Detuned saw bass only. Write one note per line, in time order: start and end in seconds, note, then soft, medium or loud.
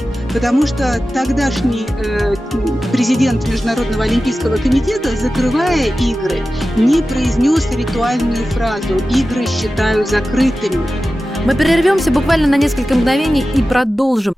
0.00 0.12 A#1 medium
0.14 0.28 A#1 medium
0.30 0.43 A#1 loud
0.62 0.75 A#1 medium
0.77 0.91 A#1 medium
0.93 1.07 A#1 loud
1.25 1.38 A#1 loud
1.41 1.54 A#1 medium
1.56 1.70 A#1 loud
1.88 2.01 A#1 medium
2.04 2.17 A#1 medium
2.19 2.33 G#1 loud
2.51 2.64 A#1 medium
2.67 2.80 A#1 medium
2.83 2.96 A#2 loud
3.15 3.28 F2 medium
3.30 3.44 A#1 medium
3.46 3.59 D#1 loud
3.78 3.91 D#1 loud
3.93 4.07 D#1 medium
4.09 4.22 D#1 loud
4.41 4.54 D#2 medium
4.56 4.70 D#1 medium
4.72 4.85 D#2 loud
5.04 5.17 D#1 medium
5.20 5.33 D#1 medium
5.35 5.49 D#1 loud
5.67 5.80 D#1 medium
5.83 5.96 D#1 medium
5.98 6.12 D#1 loud
6.30 6.43 D#1 loud
6.46 6.59 D#1 medium
6.62 6.75 D#1 loud
6.93 7.07 D#1 loud
7.09 7.22 D#1 medium
7.25 7.38 C#2 loud
7.56 7.70 D#2 medium
7.72 7.85 A#1 medium
7.88 8.01 D#1 loud
8.19 8.33 D#1 medium
8.35 8.49 D#1 medium
8.51 8.64 F1 loud
8.83 8.96 F1 loud
8.98 9.12 F1 medium
9.14 9.28 F1 loud
9.46 9.59 F2 loud
9.62 9.75 F1 medium
9.78 9.91 F2 loud
10.09 10.22 F1 medium
10.25 10.38 F1 medium
10.40 10.54 F1 loud
10.72 10.86 F1 medium
10.88 11.01 F1 medium
11.04 11.17 F1 loud
11.35 11.49 F1 loud
11.51 11.65 F1 medium
11.67 11.80 F1 loud
11.99 12.12 F1 loud
12.14 12.28 F1 medium
12.30 12.43 D#1 loud
12.62 12.75 F1 loud
12.78 12.91 D#1 medium
12.93 13.07 F1 loud
13.24 13.38 F1 medium
13.40 13.54 F1 medium
13.56 13.70 C2 loud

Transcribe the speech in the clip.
потому что тогдашний э, президент Международного олимпийского комитета, закрывая игры, не произнес ритуальную фразу «игры считаю закрытыми». Мы прервемся буквально на несколько мгновений и продолжим